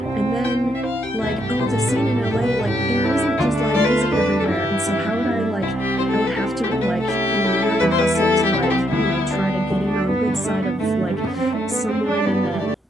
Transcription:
0.04 C2 C4
0.25 C4
0.44 E4 C5 G5
0.64 C4
0.75 E5
0.84 E4 C5 F5
1.03 G4 G5
1.21 C2 E2 A3 E4
1.40 G2 G4
1.59 C3 G3 C4 E4 G4 C5
1.68 A2 A4
1.87 B2 B4
1.95 A2 C4 E4 G4 A4
2.23 G2 G4
2.32 C2 A2 A4
2.41 B2 B4
2.59 A2 A4
2.67 G2 C#4 E4 G4 A4
3.03 C#4 E4 A4
3.38 D2 A3 D4 F4
3.56 A4
3.74 A3 D4 F4 A4 D5
3.84 B4
4.01 C5
4.11 F2 D3 A3 D4 A4 B4
4.40 A4
4.48 G2 E3 E4 G4
4.85 E3 C4 E4 G4
5.05 G3
5.24 G2 B3 D4 G4
5.34 G3
5.54 A3
5.61 C2 G3 C4 E4
5.80 G4
5.98 C4 E4 G4 C5
6.09 A4
6.27 B4
6.35 C4 E4 G4 A4
6.64 G4
6.71 C2 A3 A4
6.81 B4
7.01 A4
7.08 A3 C#4 E4 G4 A4
7.44 G3 C#4 E4 A4
7.62 A4
7.80 E2 G3 B4
7.91 C5
7.98 B4
8.16 B3 E4 G4 A4
8.45 G4
8.52 C2 E3 C4 E4 G4
8.63 A4
8.70 F#3 G4
8.89 D2 G3 B3 E4
9.30 G3 B3 D4 G4
9.69 D2 F#3 A3 D4 F#4
9.89 D4
10.06 G2 B3
10.27 D3
10.35 G3
10.44 A3 D4
10.62 B3
10.79 G2 A3
11.01 D3
11.07 G3
11.16 F#2 A3
11.26 B3
11.35 F#3 C4
11.53 A3 D4
11.70 A3 B3
11.88 F#2 C4
12.06 F#3 D4
12.24 G2 B3 G4 D5
12.44 D3
12.53 G3
12.61 A3 D4

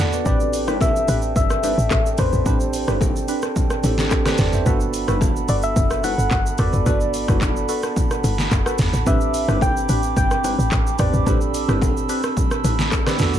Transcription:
Already playing: B3 F#4 A4 D5 A5 B5
0.00 D5 F#5
0.13 B4 D5, shaker
0.24 A1 C4 D4 G4 A4 B4 D5 G5 A5, kick, low conga, shaker
0.29 B4
0.40 shaker
0.53 open hi-hat, shaker
0.67 G1 C4 D4 G4 B4, cross-stick, low bongo, shaker
0.81 E5, kick, high bongo, low bongo, low conga, shaker
0.96 shaker
1.08 A1 C4 D4 G4 B4, open hi-hat, shaker
1.22 shaker
1.36 G1 E5, kick, low conga, shaker
1.50 cross-stick, shaker
1.63 C4 D4 G4 B4, open hi-hat, low bongo, shaker
1.78 A1, shaker
1.91 A1, kick, clap, high bongo, shaker
2.06 shaker
2.18 A1 C4 D4 G4 B4 C5, cross-stick, mid tom, open hi-hat, shaker
2.33 A1, mid tom, shaker
2.45 A1 C4 D4 G4 B4, kick, low conga, shaker
2.49 C5
2.60 shaker
2.73 open hi-hat, shaker
2.88 G1 C4 D4 G4 B4, cross-stick, low bongo, shaker
3.01 kick, high bongo, low bongo, low conga, shaker
3.16 shaker
3.28 C4 D4 G4 B4, open hi-hat, shaker
3.42 cross-stick, shaker
3.56 kick, low conga, shaker
3.70 cross-stick, shaker
3.83 A1 C4 D4 G4 A4, open hi-hat, low bongo, shaker
3.98 snare, shaker
4.11 kick, clap, high bongo, shaker
4.25 C4 D4 G4 A4 B4 C5, cross-stick, snare, shaker
4.38 G1 B4 D5, snare, mid tom, open hi-hat, shaker
4.53 C5 E5, mid tom, shaker
4.65 G1 B3 D4 F#4 A4 B4 F#5 B5, kick, low conga, shaker
4.69 A4
4.80 shaker
4.94 open hi-hat, shaker
5.08 F#1 F#4 A4 B4, cross-stick, low bongo, shaker
5.21 kick, high bongo, low bongo, low conga, shaker
5.36 shaker
5.48 G1 F#4 A4 B4 D5, open hi-hat, shaker
5.62 E5, shaker
5.76 F#1, kick, low conga, shaker
5.90 cross-stick, shaker
6.03 F#4 A4 B4 F#5, open hi-hat, low bongo, shaker
6.18 G1, shaker
6.31 G1 F#5, kick, clap, high bongo, shaker
6.46 shaker
6.58 G1 F#4 A4 B4 D5, cross-stick, mid tom, open hi-hat, shaker
6.73 G1, mid tom, shaker
6.85 G1 B3 D4 F#4 A4 B4, kick, low conga, shaker
6.89 A4
7.01 shaker
7.14 open hi-hat, shaker
7.28 F#1 F#4 A4 B4, kick, cross-stick, low bongo, shaker
7.41 kick, clap, high bongo, low bongo, low conga, shaker
7.57 shaker
7.69 F#4 A4 B4, open hi-hat, shaker
7.83 cross-stick, shaker
7.96 kick, low conga, shaker
8.11 cross-stick, shaker
8.24 G1, open hi-hat, low bongo, shaker
8.38 snare, shaker
8.51 F#1, kick, clap, high bongo, shaker
8.66 F#4 A4 B4, cross-stick, shaker
8.78 G1, snare, mid tom, open hi-hat, shaker
8.93 A1, shaker
9.05 A1 C4 D4 G4 B4 E5 D6, kick, low conga, shaker
9.10 B4
9.21 shaker
9.34 open hi-hat, shaker
9.48 G1 C4 D4 G4 B4, cross-stick, low bongo, shaker
9.61 G5, kick, high bongo, low bongo, low conga, shaker
9.77 shaker
9.89 A1 C4 D4 G4 B4, open hi-hat, shaker
10.03 shaker
10.17 G1 G5, kick, low conga, shaker
10.31 cross-stick, shaker
10.44 C4 D4 G4 B4, open hi-hat, low bongo, shaker
10.59 A1, shaker
10.71 A1, kick, clap, high bongo, shaker
10.87 shaker
10.99 A1 C4 D4 G4 B4 D5, cross-stick, mid tom, open hi-hat, shaker
11.13 A1, mid tom, shaker
11.25 A1 C4 D4 G4 B4 E6, kick, low conga, shaker
11.30 A4
11.41 shaker
11.54 open hi-hat, shaker
11.68 G1 C4 D4 G4 B4, cross-stick, low bongo, shaker
11.82 kick, high bongo, low bongo, low conga, shaker
11.97 shaker
12.09 C4 D4 G4 B4, open hi-hat, shaker
12.23 cross-stick, shaker
12.37 kick, low conga, shaker
12.51 cross-stick, shaker
12.64 A1, open hi-hat, low bongo, shaker
12.79 snare, shaker
12.92 kick, clap, high bongo, shaker
13.06 C4 D4 G4 B4, cross-stick, snare, shaker
13.18 B1 B3 D4 F#4 B4 F#5 A5 D6, snare, mid tom, open hi-hat, shaker
13.22 A4
13.34 mid tom, shaker

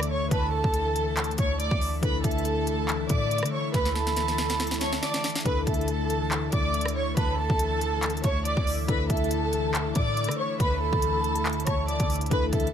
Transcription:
Already playing: D2 D3 E3 A3 D4 E4 A4
0.03 closed hi-hat
0.11 C#5 C#6
0.31 D2 B4 A5 B5, kick, closed hi-hat
0.53 A4 A5
0.64 D2, kick
0.74 closed hi-hat
0.96 closed hi-hat
1.17 clap, closed hi-hat
1.24 closed hi-hat
1.31 closed hi-hat
1.38 D2 C#5 C#6, kick, closed hi-hat
1.60 D5 D6, closed hi-hat
1.71 D2, kick
1.81 open hi-hat
2.01 D2 D3 E3 D4 E4 A4 B4 B5, kick, closed hi-hat
2.24 D2 A4 E5 A5, kick, closed hi-hat
2.31 closed hi-hat
2.38 closed hi-hat
2.45 closed hi-hat
2.67 closed hi-hat
2.88 clap, closed hi-hat
3.09 A2 D5 D6, kick, closed hi-hat
3.31 closed hi-hat
3.38 closed hi-hat
3.43 D3, cross-stick, closed hi-hat
3.53 C#5 C#6
3.74 D2 B4 B5, kick, snare, closed hi-hat
3.85 snare
3.96 A4 A5, snare
4.07 snare
4.16 snare, closed hi-hat
4.28 snare
4.38 snare, closed hi-hat
4.50 snare, closed hi-hat
4.60 snare, closed hi-hat
4.67 closed hi-hat
4.71 snare, closed hi-hat
4.81 C#5 A5 C#6, snare, closed hi-hat
4.93 snare
5.02 D5 D6, snare, closed hi-hat
5.14 snare, closed hi-hat
5.24 snare, closed hi-hat, open hi-hat
5.30 closed hi-hat
5.35 snare, closed hi-hat
5.41 D3, closed hi-hat
5.45 D2 D3 E3 A3 D4 E4 A4 B4 B5, kick, closed hi-hat
5.66 D2 A4 E5 A5, kick, closed hi-hat
5.74 closed hi-hat
5.81 closed hi-hat
5.88 closed hi-hat
6.10 closed hi-hat
6.31 clap, closed hi-hat
6.52 D2 D5 D6, kick, closed hi-hat
6.74 closed hi-hat
6.81 closed hi-hat
6.86 cross-stick, closed hi-hat
6.96 C#5 C#6
7.17 D2 B4 A5 B5, kick, closed hi-hat
7.38 A4 A5
7.50 D2, kick
7.59 closed hi-hat
7.81 closed hi-hat
8.03 clap, closed hi-hat
8.10 closed hi-hat
8.17 closed hi-hat
8.24 D2 C#5 C#6, kick, closed hi-hat
8.45 D5 D6, closed hi-hat
8.57 D2, kick
8.67 open hi-hat
8.87 D2 D3 D4 E4 A4 B4 B5, kick, closed hi-hat
9.09 D2 A4 E5 A5, kick, closed hi-hat
9.17 closed hi-hat
9.24 closed hi-hat
9.31 closed hi-hat
9.53 closed hi-hat
9.74 clap, closed hi-hat
9.95 A2 D5 D6, kick, closed hi-hat
10.17 closed hi-hat
10.24 closed hi-hat
10.28 D3, cross-stick, closed hi-hat
10.39 C#5 C#6
10.60 D2 B4 B5, kick, closed hi-hat
10.82 A4 A5
10.93 D2, kick
11.02 closed hi-hat
11.24 closed hi-hat
11.36 closed hi-hat
11.46 clap, closed hi-hat
11.53 closed hi-hat
11.60 closed hi-hat
11.67 D2 C#5 A5 C#6, kick, cross-stick, closed hi-hat
11.88 D5 D6, closed hi-hat
12.00 D2, kick, closed hi-hat
12.10 closed hi-hat, open hi-hat
12.16 closed hi-hat
12.21 closed hi-hat
12.26 D3, closed hi-hat
12.31 D2 D4 E4 A4 B4 B5, kick, closed hi-hat
12.52 D2 A4 E5 A5, kick, closed hi-hat
12.60 closed hi-hat
12.67 closed hi-hat

